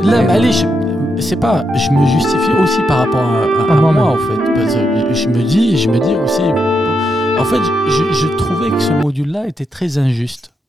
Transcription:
0.04 G2 F3 A#3 D4 F4
0.09 A4
0.35 E4
1.42 F5
1.69 G5
1.95 G2 A#3 D4 F4 G4 A5
2.20 A3 C4 E4 A4
2.25 G4
3.05 G4
4.13 G4
4.37 A3 B3 E4
4.42 C4 G4
4.67 D4
5.74 E4 A4
5.88 G4 C5
6.01 A4 D5 E5
6.15 G4 C5
6.28 A4 D5 A5
6.42 A4 E5
6.52 G2 A#3 D4 F4 A4
6.57 A4
7.37 G4
8.46 G4
8.69 G2 A#3 D4 F4
8.74 A4

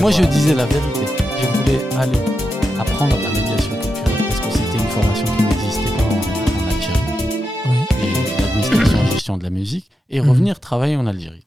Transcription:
Already playing: F3 A3 D4 A4 E5
0.00 D1
0.11 closed hi-hat, cabasa
0.23 C2 D3 G3 C4 D4 G4 C5 D5, kick, closed hi-hat, cabasa
0.35 high tom, cabasa
0.47 C3, closed hi-hat, cabasa
0.59 C4 D4 G4 A#4 E5, closed hi-hat, cabasa
0.70 C2, kick, snare, closed hi-hat, cabasa
0.82 cabasa
0.95 C3 C4 D4 G4 C5 E5, closed hi-hat, cabasa
1.06 closed hi-hat, cabasa
1.18 C2 D5, kick, closed hi-hat, cabasa
1.31 C4 D4 G4 F5, cabasa
1.42 C3, closed hi-hat, cabasa
1.54 closed hi-hat, high tom, cabasa
1.67 C2 C5, kick, snare, closed hi-hat, cabasa
1.79 C4 D4 G4 D5, cabasa
1.91 C3, closed hi-hat, cabasa
2.02 closed hi-hat, cabasa
2.14 G2 D3 A#3 D4 G4 A#4 D5, kick, closed hi-hat, cabasa
2.27 high tom, cabasa
2.39 G1, closed hi-hat, cabasa
2.51 A#3 D4 G4 C5 E5, closed hi-hat, cabasa
2.62 G2, kick, snare, closed hi-hat, cabasa
2.75 cabasa
2.87 G1 A#3 D4 G4 D5 E5, kick, closed hi-hat, cabasa
2.98 closed hi-hat, cabasa
3.10 G2 E5, kick, closed hi-hat, cabasa
3.22 A#3 D4 F4 G4, cabasa
3.35 G1, closed hi-hat, cabasa
3.46 closed hi-hat, cabasa
3.58 G2 D5, kick, snare, closed hi-hat, cabasa
3.71 A#3 D4 G4 D5, cabasa
3.82 G1, closed hi-hat, cabasa
3.95 closed hi-hat, cabasa
4.06 F2 F3 A3 C4 F4 G4 A4 C5, kick, closed hi-hat, cabasa
4.18 high tom, cabasa
4.30 F1, closed hi-hat, cabasa
4.43 A3 F4 G4 A#4 D5, closed hi-hat, cabasa
4.55 F2 A4, kick, snare, closed hi-hat, cabasa
4.66 cabasa
4.78 F1 A3 F4 G4 D5, closed hi-hat, cabasa
4.90 closed hi-hat, cabasa
5.02 F2, kick, closed hi-hat, cabasa
5.15 A3 F4 G4 F5, cabasa
5.26 F1 F4, closed hi-hat, cabasa
5.39 closed hi-hat, high tom, cabasa
5.50 F2 A4, kick, snare, closed hi-hat, cabasa
5.63 A3 F4 G4 C5, cabasa
5.75 F1 A4, closed hi-hat, cabasa
5.86 closed hi-hat, cabasa
5.99 D2 A3 D4 E4 F4 D5, kick, closed hi-hat, cabasa
6.11 closed hi-hat, high tom, cabasa
6.22 D1, closed hi-hat, cabasa
6.35 A3 E4 F4 E5, closed hi-hat, cabasa
6.46 D2, kick, snare, closed hi-hat, cabasa
6.58 closed hi-hat, cabasa
6.70 D1 F3 A3 E4 E5, kick, closed hi-hat, cabasa
6.82 closed hi-hat, cabasa
6.94 D2, kick, closed hi-hat, cabasa
7.07 A3 E4 F4 F5, cabasa
7.19 D1 A3 E4 F4 D5, closed hi-hat, cabasa
7.31 closed hi-hat, cabasa
7.43 A4
7.91 C2 E3 G3 C4 E4 G4 C5, kick, closed hi-hat, crash, cabasa
8.03 high tom
8.15 C3, closed hi-hat, cabasa
8.26 G3 C4 E4 D5 E5, closed hi-hat, cabasa
8.39 C2, kick, snare, closed hi-hat, cabasa
8.62 C3 G3 C4 E4 D5, closed hi-hat, cabasa
8.75 closed hi-hat, cabasa
8.86 C2 C5, kick, closed hi-hat, cabasa
8.99 G3 C4 E4 E5
9.11 C3 G3 C4 E4 C5, closed hi-hat, cabasa

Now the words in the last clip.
Moi, je disais la vérité. Je voulais aller apprendre la médiation culturelle parce que c'était une formation qui n'existait pas en, Algérie. Et l'administration et gestion de la musique, et revenir travailler en Algérie.